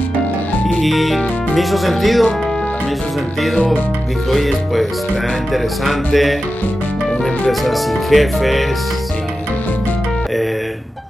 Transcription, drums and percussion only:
0.15 high conga, high timbale, low agogo, long guiro
0.34 high conga, low timbale, low agogo
0.53 high conga, low timbale, short guiro
0.72 high conga, low timbale, short guiro
0.90 high timbale, long guiro
1.10 high conga
1.28 high conga, high timbale, low timbale, short guiro
1.47 high conga, high timbale, short guiro
1.66 high conga, long guiro
1.86 high conga, high timbale
2.04 high conga, high timbale, low timbale, short guiro
2.23 short guiro
2.43 high conga, high timbale, long guiro
2.62 high conga
2.80 high conga, high timbale, low timbale, short guiro
3.00 short guiro
3.18 high conga, high timbale, long guiro
3.37 high conga, high timbale
3.56 high conga, low timbale, short guiro
3.76 high conga, high timbale, short guiro
3.94 high conga, high timbale, long guiro
4.15 high conga
4.33 high conga, high timbale, low timbale, short guiro
4.52 high conga, high timbale, short guiro
4.71 high conga, long guiro
4.90 high conga, high timbale
5.09 high conga, high timbale, low timbale, short guiro
5.28 short guiro
5.47 high conga, high timbale, long guiro
5.67 high conga
5.85 high conga, high timbale, low timbale, short guiro
6.04 short guiro
6.24 high conga, high timbale, long guiro
6.43 high conga, high timbale
6.62 high conga, low timbale, short guiro
6.81 high conga, high timbale, short guiro
7.00 high timbale, long guiro
7.21 high conga
7.37 high conga, high timbale, low timbale, short guiro
7.56 high conga, high timbale, short guiro
7.75 high conga, long guiro
7.96 high conga, high timbale
8.13 high conga, high timbale, low timbale, short guiro
8.32 high conga, short guiro
8.52 high conga, high timbale, long guiro
8.72 high conga
8.90 high conga, high timbale, low timbale, short guiro
9.10 short guiro
9.28 high conga, high timbale, long guiro
9.47 high conga, high timbale
9.66 high conga, low timbale, short guiro
9.85 high conga, high timbale, short guiro
10.04 high conga, high timbale, long guiro

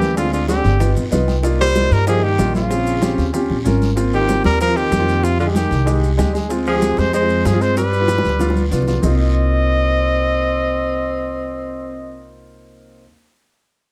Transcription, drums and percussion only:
0.01 high conga, short guiro, maracas
0.17 high bongo, high conga, long guiro, maracas
0.33 high bongo, high conga, maracas
0.49 high bongo, high conga, short guiro, maracas
0.64 high bongo, high conga, short guiro, maracas
0.80 high bongo, high conga, low conga, long guiro, maracas
0.96 high bongo, high conga, low conga, maracas
1.12 high bongo, low bongo, high conga, short guiro, maracas
1.28 high conga, short guiro, maracas
1.43 high bongo, high conga, long guiro, maracas
1.60 high bongo
1.75 high bongo, high conga, short guiro, maracas
1.91 high bongo, short guiro, maracas
2.07 high bongo, high conga, long guiro, maracas
2.23 high bongo, high conga
2.39 high bongo, low bongo, high conga, short guiro, maracas
2.54 high conga, short guiro, maracas
2.70 high bongo, high conga, long guiro, maracas
2.86 high bongo, high conga, maracas
3.02 high bongo, high conga, short guiro, maracas
3.18 high bongo, short guiro, maracas
3.34 high bongo, high conga, low conga, long guiro, maracas
3.50 high bongo, high conga, low conga
3.66 high bongo, low bongo, high conga, short guiro, maracas
3.82 high conga, short guiro, maracas
3.97 high bongo, high conga, long guiro, maracas
4.13 high conga, maracas
4.29 high bongo, high conga, short guiro, maracas
4.44 high conga, short guiro, maracas
4.60 high bongo, high conga, maracas
4.76 high conga, maracas
4.92 high bongo, low bongo, high conga, short guiro, maracas
5.08 high conga, short guiro, maracas
5.23 high bongo, high conga, long guiro, maracas
5.40 high bongo, high conga, maracas
5.55 high bongo, high conga, short guiro, maracas
5.71 high bongo, short guiro, maracas
5.87 high bongo, high conga, long guiro, maracas
6.03 high bongo, high conga, maracas
6.18 high bongo, low bongo, high conga, short guiro, maracas
6.35 short guiro, maracas
6.50 high bongo, high conga, long guiro, maracas
6.66 high conga, maracas
6.82 high bongo, high conga, short guiro, maracas
6.97 high conga, short guiro, maracas
7.13 high bongo, high conga, long guiro, maracas
7.29 high conga, maracas
7.45 high bongo, low bongo, high conga, short guiro, maracas
7.61 short guiro, maracas
7.77 high bongo, high conga, long guiro, maracas
7.92 high bongo, high conga, maracas
8.08 high bongo, high conga, short guiro, maracas
8.18 high bongo
8.24 high conga, short guiro, maracas
8.29 high bongo
8.39 high bongo, high conga, long guiro, maracas
8.50 high bongo
8.55 high conga, maracas
8.72 low conga, short guiro, maracas
8.82 low bongo
8.87 low conga, short guiro, maracas
8.93 low bongo
9.03 low bongo, low conga, long guiro, maracas

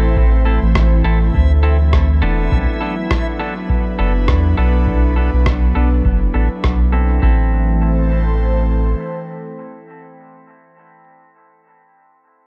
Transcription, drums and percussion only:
0.17 kick
0.75 kick, cross-stick
1.34 kick
1.93 kick, cross-stick
2.52 kick
3.11 kick, cross-stick
3.70 kick
4.28 kick, cross-stick
4.87 kick
5.46 kick, cross-stick
6.05 kick
6.64 kick, cross-stick
7.22 kick

